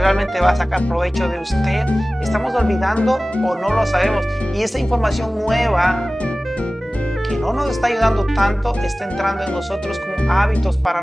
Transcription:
Already playing: upright bass G1
0.05 steel-string acoustic guitar D3 F3 B3 D4 G4, clarinet D5
0.28 clarinet F5
0.40 upright bass C2, steel-string acoustic guitar C3 G3 A#3 D#4 G4, clarinet D#5
0.76 steel-string acoustic guitar C3 G3 A#3 D#4 G4
1.14 steel-string acoustic guitar C3 G3 A#3 D#4 G4, clarinet A#5
1.37 clarinet G#5
1.50 upright bass C#2, steel-string acoustic guitar C#3 E3 A3 C#4 G4, clarinet G5
1.74 clarinet F#5
1.87 steel-string acoustic guitar C#3 E3 A3 C#4 G4, clarinet G5
2.00 clarinet A5
2.13 clarinet F#5
2.23 steel-string acoustic guitar C#3 E3 A3 C#4 G4, clarinet E5
2.46 clarinet G5
2.59 upright bass D2, steel-string acoustic guitar D3 A3 C4 F#4 A4, clarinet F#5
2.83 clarinet A4
2.96 steel-string acoustic guitar D3 A3 C4 F#4 A4, clarinet C5
3.19 clarinet E5
3.32 steel-string acoustic guitar D3 A3 C4 F#4 A4, clarinet F#5
3.57 clarinet E5
3.68 upright bass G1, steel-string acoustic guitar D3 F3 B3 D4 G4, clarinet D5
4.03 steel-string acoustic guitar D3 F3 B3 D4 G4
4.40 steel-string acoustic guitar D3 F3 B3 D4 G4
4.75 upright bass C2, steel-string acoustic guitar C3 G3 A#3 D#4 G4
5.10 upright bass D2, steel-string acoustic guitar C3 G3 A#3 D#4 G4
5.47 upright bass C2, steel-string acoustic guitar C3 G3 A#3 D#4 G4, clarinet D#5
5.72 clarinet E5
5.84 upright bass A#1, steel-string acoustic guitar D3 F3 A#3 D4 G4, clarinet F5
6.08 clarinet D#5
6.20 upright bass C2, steel-string acoustic guitar D3 F3 A#3 D4 G4, clarinet D5
6.45 clarinet C5
6.57 upright bass A#1, steel-string acoustic guitar D3 F3 A#3 D4 G4, clarinet A#4
6.81 clarinet B4
6.93 upright bass A1, steel-string acoustic guitar C3 F3 C4 D4 A4, clarinet C5
7.17 clarinet A4
7.29 steel-string acoustic guitar C3 F3 C4 D4 A4, clarinet G#4
7.53 clarinet G4
7.66 steel-string acoustic guitar C3 F3 C4 D4 A4, clarinet F4
7.89 clarinet A4
8.01 upright bass G1, steel-string acoustic guitar D3 F3 B3 D4 G4
8.05 clarinet G4
8.28 clarinet D4
8.38 steel-string acoustic guitar D3 F3 B3 D4 G4
8.74 steel-string acoustic guitar D3 F3 B3 D4 G4, clarinet G#5
8.99 clarinet F#5
9.10 upright bass D2, steel-string acoustic guitar D3 F3 B3 D4 G4
9.15 clarinet G5
9.36 clarinet F#5
9.46 steel-string acoustic guitar D3 F3 B3 D4 G4, clarinet F5
9.72 clarinet D#5
9.82 steel-string acoustic guitar D3 F3 B3 D4 G4, clarinet D5
10.18 upright bass C2, steel-string acoustic guitar C3 G3 A#3 D#4 G4
10.55 steel-string acoustic guitar C3 G3 A#3 D#4 G4

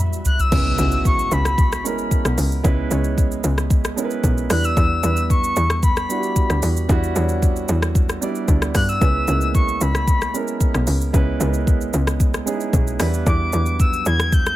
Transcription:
Already playing: string machine E2 E3 G3 F#4 E5, grand piano F#3 G3 B3 D4 E4 B4 E5
0.00 grand piano B5
0.13 shaker
0.25 soft synth lead F#6, floor tom, shaker
0.39 soft synth lead E6, floor tom, shaker
0.51 log drum bass C#2, grand piano G#3 B3 C#4 E4 B4, kick, crash, impact, shaker
0.78 log drum bass C#2, grand piano G#3 B3 C#4 E4 F#4, shaker
0.92 soft synth lead E6, shaker
1.05 soft synth lead C#6, kick, shaker
1.19 shaker
1.31 log drum bass C#2, soft synth lead B5, shaker
1.45 cross-stick, shaker
1.58 kick, shaker
1.72 cross-stick, shaker
1.84 grand piano G#3 B3 C#4 E4 A#4, shaker
1.98 shaker
2.11 kick, shaker
2.25 log drum bass B1, cross-stick, shaker
2.38 log drum bass C#2, open hi-hat, shaker
2.52 shaker
2.63 log drum bass C#2, grand piano G#3 B3 C#4 E4 B4, kick, shaker
2.90 log drum bass C#2, grand piano G#3 B3 C#4 E4 C#5, shaker
3.04 shaker
3.18 kick, shaker
3.31 shaker
3.44 log drum bass C#2, shaker
3.58 cross-stick, shaker
3.70 kick, shaker
3.84 cross-stick, shaker
3.96 grand piano G#3 B3 C#4 E4 A#4, shaker
4.04 grand piano B4
4.10 shaker
4.24 log drum bass B1, kick, shaker
4.38 shaker
4.50 log drum bass E2, grand piano G3 B3 D4 E4 B4, soft synth lead F#6, cross-stick, open hi-hat, shaker
4.64 soft synth lead E6, shaker
4.77 log drum bass E2, kick, shaker
5.03 log drum bass E2, grand piano G3 B3 D4 E4 B4, shaker
5.16 soft synth lead E6, shaker
5.30 soft synth lead C#6, kick, shaker
5.44 shaker
5.56 log drum bass E2, shaker
5.70 cross-stick, shaker
5.83 soft synth lead B5, kick, shaker
5.97 cross-stick, shaker
6.09 grand piano G3 B3 D4 E4 F#4, shaker
6.17 grand piano G4
6.23 shaker
6.36 kick, shaker
6.50 log drum bass D2, cross-stick, shaker
6.62 log drum bass E2, open hi-hat, shaker
6.77 shaker
6.89 log drum bass E2, grand piano G3 B3 D4 E4 F#4, kick, shaker
7.03 shaker
7.15 log drum bass E2, grand piano G3 B3 D4 E4 C#5, shaker
7.29 shaker
7.42 kick, shaker
7.56 shaker
7.68 log drum bass E2, shaker
7.82 cross-stick, shaker
7.95 kick, shaker
8.09 cross-stick, shaker
8.21 grand piano G3 B3 D4 E4 D5, shaker
8.35 shaker
8.48 log drum bass D2, kick, shaker
8.62 cross-stick, shaker
8.75 log drum bass G2, soft synth lead F#6, kick, cross-stick, open hi-hat, shaker
8.89 soft synth lead E6, shaker
9.01 log drum bass C#2, grand piano G#3 B3 C#4 E4 B4, kick, shaker
9.27 log drum bass C#2, grand piano G#3 A#3 B3 C#4 E4, shaker
9.41 soft synth lead E6, shaker
9.55 soft synth lead C#6, kick, shaker
9.68 shaker
9.75 soft synth lead C#6
9.81 log drum bass C#2, soft synth lead B5, shaker
9.95 cross-stick, shaker
10.07 kick, shaker
10.21 cross-stick, shaker
10.34 grand piano G#3 B3 C#4 E4 A#4, shaker
10.48 shaker
10.60 kick, shaker
10.74 log drum bass B1, cross-stick, shaker
10.87 log drum bass C#2, open hi-hat, shaker
11.01 shaker
11.13 log drum bass C#2, grand piano G#3 B3 C#4 E4 B4, kick, shaker
11.40 log drum bass C#2, grand piano G#3 B3 C#4 E4 A#4, shaker
11.48 grand piano B4
11.54 shaker
11.67 kick, shaker
11.81 shaker
11.93 log drum bass C#2, shaker
12.07 cross-stick, shaker
12.20 kick, shaker
12.34 cross-stick, shaker
12.46 grand piano G#3 B3 C#4 D#4 G#4, shaker
12.53 grand piano E4
12.60 shaker
12.73 log drum bass B1, kick, shaker
12.87 shaker
12.99 log drum bass E2, grand piano G3 B3 D4 E4 B4, cross-stick, open hi-hat, shaker
13.14 shaker
13.26 log drum bass E2, soft synth lead D6, kick, shaker
13.52 log drum bass E2, grand piano F#3 B3 D4 E4 B4, shaker
13.59 grand piano G3
13.66 shaker
13.80 soft synth lead E6, kick, shaker
13.93 shaker
14.06 log drum bass E2, soft synth lead G#6, shaker
14.20 cross-stick, shaker
14.32 soft synth lead G6, kick, shaker
14.46 cross-stick, shaker

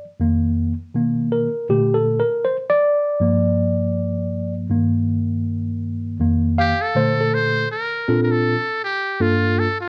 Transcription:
0.20 tine electric piano F2 D#3 A#3
0.95 tine electric piano B2 D#3 A#3
1.32 tine electric piano A#4
1.69 tine electric piano A#2 D3 A3 G4
1.94 tine electric piano A4
2.20 tine electric piano A#4
2.45 tine electric piano C5
2.70 tine electric piano D5
3.20 tine electric piano G2 F3 A#3
4.70 tine electric piano G2 D#3 A#3
6.20 tine electric piano F2 D#3 A#3
6.58 muted trumpet G4, tine electric piano F5
6.81 muted trumpet A4
6.95 tine electric piano A#2 D3 A3 C5
7.21 tine electric piano A4
7.34 muted trumpet C5
7.71 muted trumpet A#4
8.08 tine electric piano A#2 C4 D4 F4 A4
8.23 muted trumpet A#4
8.31 muted trumpet A4
8.84 muted trumpet G4
9.20 tine electric piano G2 A#3 D4 F4 A4, muted trumpet F4
9.59 muted trumpet A4
9.81 muted trumpet F4

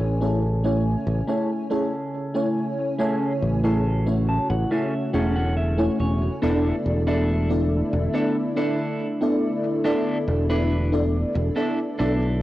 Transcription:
Already playing: analog synth pad C#3 A3 G#5, fm electric piano A3 C#4 E4 C#5 G#5
0.00 fingered electric bass A1
0.20 fm electric piano A3 C#4 E4 G#4 C#5, clean electric guitar C#4 G#4 A4, cabasa
0.42 cabasa
0.63 fm electric piano A3 C#4 E4 C#5 G#5, cabasa
1.07 fingered electric bass A1, muted clean electric guitar stroke, cabasa
1.27 fm electric piano A3 C#4 E4 C#5 G#5, clean electric guitar C#4 G#4 A4, cabasa
1.50 cabasa
1.70 fm electric piano A3 C#4 E4 G#4 C#5, clean electric guitar C#4 G#4 A4
1.93 cabasa
2.14 cabasa
2.34 fm electric piano A3 C#4 E4 C#5 G#5, cabasa
2.79 cabasa
2.98 fm electric piano A3 C#4 E4 C#5 G#5, clean electric guitar C#4 G#4 A4, analog synth pad F#4, cabasa
3.22 cabasa
3.42 fingered electric bass A1
3.63 fm electric piano A3 C#4 E4 G#4 C#5, clean electric guitar C#4 G#4 A4, cabasa
3.86 cabasa
4.06 fm electric piano A3 C#4 E4 C#5, cabasa
4.29 clean electric guitar A5
4.50 fingered electric bass A1, clean electric guitar F#5, muted clean electric guitar stroke, cabasa
4.71 fm electric piano A3 C#4 E4 C#5, clean electric guitar C#4 G#4 A4 E5, cabasa
4.93 cabasa
5.13 fingered electric bass E1, fm electric piano A3 C#4 E4 G#4 C#5, clean electric guitar C#4 G#4 A4 F#5
5.36 clean electric guitar F#5, cabasa
5.57 clean electric guitar E5, cabasa
5.77 fm electric piano A3 C#4 E4 C#5 G#5, cabasa
6.00 fingered electric bass E1, clean electric guitar C#5
6.21 cabasa
6.42 fingered electric bass E1, analog synth pad D3 A3 E4, fm electric piano B3 D4 E4 A4 D5, clean electric guitar D4 E4 A4
6.64 cabasa
6.86 fingered electric bass E1
7.07 fm electric piano B3 D4 E4 A4 D5, clean electric guitar D4 E4 A4, cabasa
7.28 cabasa
7.49 fm electric piano B3 D4 E4 A4 D5, cabasa
7.92 fingered electric bass E1, muted clean electric guitar stroke, cabasa
8.13 fm electric piano B3 D4 E4 A4 D5, clean electric guitar D4 E4 A4, cabasa
8.35 cabasa
8.56 fm electric piano B3 D4 E4 A4 D5, clean electric guitar D4 E4 A4
8.78 cabasa
8.99 cabasa
9.21 fm electric piano B3 D4 E4 A4 D5, cabasa
9.64 cabasa
9.84 fm electric piano B3 D4 E4 A4 D5, clean electric guitar D4 E4 A4, cabasa
10.07 cabasa
10.28 fingered electric bass E1
10.49 fm electric piano B3 D4 E4 A4 D5, clean electric guitar D4 E4 B4, cabasa
10.71 cabasa
10.92 fm electric piano B3 D4 E4 A4 D5, cabasa
11.35 fingered electric bass E1, muted clean electric guitar stroke, cabasa
11.56 fm electric piano B3 D4 E4 A4 D5, clean electric guitar D4 E4 A4, cabasa
11.79 cabasa
11.99 fingered electric bass B1, fm electric piano B3 D4 E4 A4 D5, clean electric guitar D4 E4 A4
12.22 cabasa

